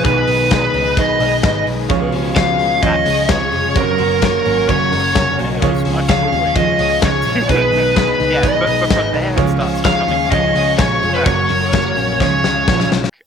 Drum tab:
RD |x---x---x---x---|x---x---x---x---|x---x---x---x---|x---x---x---x---|
HH |p-o-p-o-p-o-p-o-|p-o-p-o-p-o-p-o-|p-o-p-o-p-o-p-o-|p-o-p-o-p-o-p-o-|
SD |----o-------o---|----o-------o---|----o-------o---|----o-------o---|
BD |o---o---o---o---|o---o---o---o---|o---o---o---o---|o---o---o---o---|

RD |x---x---x---x---|x---x---x---x---|x---x-----------|
HH |p-o-p-o-p-o-p-o-|p-o-p-o-p-o-p-o-|p-o-p-o---------|
SD |----o-------o---|----o-------o---|----o---o-o-oooo|
BD |o---o---o---o---|o---o---o---o---|o---o---o---o---|